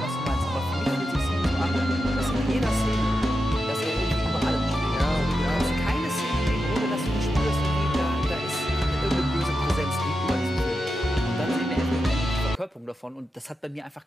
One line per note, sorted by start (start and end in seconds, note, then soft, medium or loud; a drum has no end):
0.00 0.27 F2 medium
0.00 0.26 C3 medium
0.00 0.25 F3 medium
0.00 0.26 C4 medium
0.00 0.26 F4 medium
0.00 0.24 A4 medium
0.00 0.55 C#5 medium
0.26 0.42 C#2 medium
0.26 2.32 C#3 medium
0.26 2.32 G#3 medium
0.26 2.61 C#4 medium
0.26 2.31 C#4 medium
0.26 2.61 F4 medium
0.26 2.61 G#4 medium
0.26 kick loud
0.26 open hi-hat medium
0.42 0.82 F2 medium
0.55 0.73 B4 medium
0.73 1.14 F5 medium
0.86 1.00 C#3 loud
0.86 snare loud
0.86 open hi-hat soft
1.15 1.29 C#2 medium
1.15 1.43 D#5 medium
1.15 kick medium
1.29 1.96 F2 medium
1.44 2.31 F5 medium
1.44 kick loud
1.44 snare medium
1.60 snare medium
1.75 snare medium
1.89 snare medium
2.04 2.31 G1 medium
2.04 snare medium
2.19 snare medium
2.33 2.60 G#1 medium
2.33 2.63 C#3 medium
2.33 2.62 G#3 medium
2.33 2.61 C#4 medium
2.33 snare medium
2.48 snare medium
2.62 3.16 A1 loud
2.62 4.12 A2 medium
2.62 4.97 C#4 medium
2.62 4.97 E4 medium
2.62 9.66 A4 medium
2.62 3.56 C#5 medium
2.62 kick loud
2.62 crash loud
2.93 ride medium
3.22 3.49 A1 loud
3.22 3.82 E4 medium
3.22 snare loud
3.22 ride medium
3.52 5.89 A4 medium
3.52 kick medium
3.52 ride medium
3.56 3.82 E5 medium
3.82 4.70 E4 medium
3.82 4.68 E5 loud
3.82 ride loud
3.96 4.25 A1 loud
4.11 6.47 A3 medium
4.11 kick medium
4.11 ride medium
4.25 4.39 E2 loud
4.40 4.93 A1 medium
4.40 5.00 C#4 medium
4.40 snare loud
4.40 ride loud
4.71 5.00 E4 medium
4.71 5.02 D5 medium
4.71 ride medium
4.99 5.53 F1 loud
4.99 6.48 F3 medium
4.99 9.66 D4 medium
4.99 7.32 F4 medium
4.99 kick loud
4.99 ride loud
5.04 5.32 C5 medium
5.31 5.61 B4 medium
5.31 ride medium
5.58 5.84 F1 loud
5.58 6.17 F4 medium
5.58 snare loud
5.58 ride loud
5.64 7.04 C5 medium
5.88 7.36 A4 medium
5.88 kick medium
5.88 ride medium
6.18 7.05 F4 medium
6.18 ride loud
6.33 6.46 C2 loud
6.47 6.73 A1 loud
6.47 7.34 D3 medium
6.47 kick medium
6.47 ride medium
6.76 7.36 C4 medium
6.76 snare loud
6.76 ride medium
7.05 7.33 A1 medium
7.05 7.35 F4 medium
7.05 ride medium
7.35 7.88 D2 loud
7.35 8.82 D3 medium
7.35 12.02 F#4 medium
7.35 8.26 C#5 medium
7.35 kick loud
7.35 crash loud
7.64 ride medium
7.94 8.21 D2 loud
7.94 8.54 F#4 medium
7.94 snare loud
7.94 ride medium
8.23 9.70 A4 medium
8.23 8.54 E5 medium
8.23 kick medium
8.23 ride medium
8.53 9.41 F#4 medium
8.53 9.43 E5 loud
8.53 ride medium
8.68 8.97 D2 medium
8.81 9.71 D3 medium
8.81 kick medium
8.81 ride medium
8.97 9.10 A1 loud
9.10 9.64 C#2 medium
9.10 9.71 D4 medium
9.10 snare loud
9.10 ride medium
9.41 9.71 F#4 medium
9.41 9.72 D5 medium
9.41 ride medium
9.70 10.23 F#2 loud
9.70 11.17 F#3 medium
9.70 12.55 C#4 medium
9.70 12.04 A#4 medium
9.70 10.02 D5 loud
9.70 kick loud
9.70 ride medium
9.99 10.31 C#5 medium
9.99 ride medium
10.28 10.56 F#2 loud
10.28 10.88 F#4 medium
10.28 11.73 F#5 medium
10.28 snare loud
10.28 ride medium
10.58 12.06 A#4 medium
10.58 kick medium
10.58 ride medium
10.87 11.74 F#4 medium
10.87 ride loud
11.03 11.16 C#2 medium
11.17 11.44 A#2 medium
11.17 12.06 F#3 medium
11.17 kick medium
11.17 ride medium
11.48 12.06 C#4 medium
11.48 snare medium
11.75 12.03 E2 medium
11.75 12.05 F#4 medium
11.75 snare medium
11.92 snare loud
12.05 12.55 A1 loud
12.05 12.55 A2 medium
12.05 12.55 E4 medium
12.05 12.55 A4 medium
12.05 12.55 E5 loud
12.05 kick loud
12.05 ride loud
12.05 crash loud
12.35 ride medium